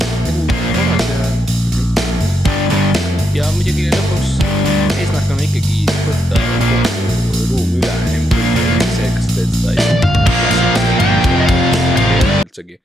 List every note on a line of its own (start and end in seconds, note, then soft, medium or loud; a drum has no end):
0.01 0.23 A#1 medium
0.01 snare loud
0.01 open hi-hat medium
0.25 0.48 D#2 medium
0.25 open hi-hat medium
0.49 0.72 A#1 medium
0.49 0.69 A#2 medium
0.49 0.69 F3 medium
0.49 0.69 A#3 medium
0.49 kick loud
0.49 open hi-hat medium
0.74 0.96 F1 medium
0.74 0.93 A#2 medium
0.74 0.94 F3 medium
0.74 0.94 A#3 medium
0.74 open hi-hat soft
0.98 1.43 A#1 medium
0.98 snare loud
0.98 open hi-hat medium
1.24 open hi-hat soft
1.48 1.70 A#1 medium
1.48 open hi-hat medium
1.72 1.94 A#1 medium
1.72 open hi-hat soft
1.96 2.19 A#1 medium
1.96 snare medium
1.96 open hi-hat medium
2.21 2.43 F#1 medium
2.21 open hi-hat soft
2.45 2.67 G1 medium
2.45 2.65 G2 medium
2.45 2.65 D3 medium
2.45 2.65 G3 loud
2.45 kick loud
2.45 open hi-hat medium
2.70 2.92 G1 medium
2.70 2.89 G2 medium
2.70 2.89 D3 loud
2.70 2.90 G3 medium
2.70 open hi-hat soft
2.94 3.16 F2 medium
2.94 snare loud
2.94 open hi-hat medium
3.19 3.41 G1 medium
3.19 open hi-hat medium
3.43 3.65 G1 medium
3.43 open hi-hat medium
3.67 3.90 D2 medium
3.67 open hi-hat medium
3.92 4.14 G1 medium
3.92 snare loud
3.92 open hi-hat medium
4.17 4.39 C2 medium
4.17 open hi-hat soft
4.41 4.63 G1 medium
4.41 4.60 G2 medium
4.41 4.61 D3 medium
4.41 4.61 G3 loud
4.41 kick loud
4.41 open hi-hat medium
4.65 4.88 D2 medium
4.65 4.84 G2 medium
4.65 4.85 D3 medium
4.65 4.85 G3 medium
4.65 open hi-hat medium
4.90 5.35 G1 medium
4.90 snare loud
4.90 open hi-hat medium
5.14 open hi-hat medium
5.38 5.61 G1 medium
5.38 open hi-hat medium
5.63 5.85 G1 medium
5.63 open hi-hat medium
5.87 6.09 G1 medium
5.87 snare loud
5.87 open hi-hat medium
6.11 6.33 F1 medium
6.11 open hi-hat soft
6.36 6.58 A#1 medium
6.36 6.55 A#2 medium
6.36 6.56 F3 medium
6.36 6.56 A#3 loud
6.36 kick loud
6.36 open hi-hat medium
6.60 6.83 A#1 medium
6.60 6.80 A#2 medium
6.60 6.80 F3 medium
6.60 6.81 A#3 loud
6.60 open hi-hat medium
6.84 7.07 G2 medium
6.84 snare loud
6.84 open hi-hat medium
7.08 7.31 A#1 medium
7.08 open hi-hat soft
7.32 7.55 A#1 medium
7.32 open hi-hat medium
7.56 7.79 F2 medium
7.56 open hi-hat soft
7.81 8.04 A#1 medium
7.81 snare loud
7.81 open hi-hat medium
8.06 8.28 D#2 medium
8.06 open hi-hat soft
8.31 8.53 A#1 medium
8.31 8.51 A#2 medium
8.31 8.51 F3 medium
8.31 8.51 A#3 medium
8.31 kick loud
8.31 open hi-hat medium
8.54 8.77 F1 medium
8.54 8.75 A#2 medium
8.54 8.75 F3 medium
8.54 8.76 A#3 loud
8.54 open hi-hat medium
8.79 9.24 A#1 medium
8.79 snare loud
8.79 open hi-hat medium
9.05 open hi-hat medium
9.28 9.50 A#1 medium
9.28 open hi-hat medium
9.52 9.75 A#1 medium
9.52 open hi-hat medium
9.77 9.99 A#1 medium
9.77 10.03 D5 medium
9.77 snare medium
9.91 high tom medium
10.02 10.24 G1 medium
10.02 10.49 F5 medium
10.02 mid tom medium
10.15 floor tom medium
10.26 10.44 A#1 medium
10.26 10.98 A#2 medium
10.26 10.99 F3 medium
10.26 10.98 A#3 loud
10.26 kick loud
10.26 crash loud
10.50 10.68 A#1 medium
10.50 10.76 F5 loud
10.50 snare soft
10.50 ride medium
10.75 10.92 A#1 medium
10.75 10.98 G5 loud
10.75 snare loud
10.75 ride loud
10.99 11.16 G1 medium
10.99 11.23 A#2 medium
10.99 11.23 F3 medium
10.99 11.22 A#3 medium
10.99 11.42 G5 loud
10.99 ride medium
11.23 11.58 F1 medium
11.23 11.95 F2 medium
11.23 11.96 C3 medium
11.23 11.96 F3 medium
11.23 kick medium
11.23 ride medium
11.40 11.46 D#5 medium
11.46 11.92 F5 loud
11.46 kick medium
11.46 ride medium
11.72 11.89 F1 medium
11.72 snare loud
11.72 ride loud
11.96 12.21 A1 medium
11.96 12.21 F2 medium
11.96 12.20 C3 medium
11.96 12.20 F3 medium
11.96 12.20 F5 loud
11.96 ride medium
12.20 12.38 G1 medium
12.20 12.43 G2 loud
12.20 12.43 D3 loud
12.20 12.43 G3 loud
12.20 12.43 D5 medium
12.20 kick loud
12.20 ride loud